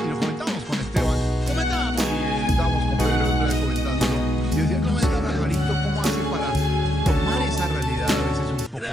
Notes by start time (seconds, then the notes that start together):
Already playing: F#2 C#3 A#3 F#4 G#4
0.22 snare
0.47 snare
0.72 snare
0.96 B1 B2 G#3 B3 D#4 F#4 G#4, kick, crash, ride, tambourine
1.46 B3 F#5 F#6, ride, tambourine
1.73 tambourine
1.97 B3 D#4 F#4 G#4 G#5, snare, ride, tambourine
2.49 B1 D#4, kick, ride, tambourine
2.98 B1 B3 D#4 F#4 G#4 F#5 F#6, ride, tambourine
3.25 tambourine
3.50 G#4 D#5 D#6, ride, tambourine
3.76 ride, tambourine
4.00 B1 B3 D#4 F#4 G#4, snare, ride, tambourine
4.52 D#2 G#4, ride, tambourine
5.02 D2 A2 D3 A3 C#4 D4 F#4 A4 C#5, kick, ride, tambourine
5.53 C#4 F#5 F#6, ride, tambourine
6.03 A3 C#4 D4 F#4 G#4 G#5, snare, ride, tambourine
6.55 D2 F#4, ride, tambourine
7.06 D2 C#4 D4 F#4 A4 A5, kick, ride, tambourine
7.32 tambourine
7.57 A4 A5, ride, tambourine
7.82 ride
8.08 C#4 D4 F#4 A4, snare, ride, tambourine
8.58 A4, ride, tambourine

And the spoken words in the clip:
y lo comentábamos con Esteban, ¿Cómo estábamos? y eh, estábamos con Pedro otro día comentándolo. Y yo decía, no ¿Cómo sé? Barbarito, ¿cómo hace para tomar esa realidad a veces un poco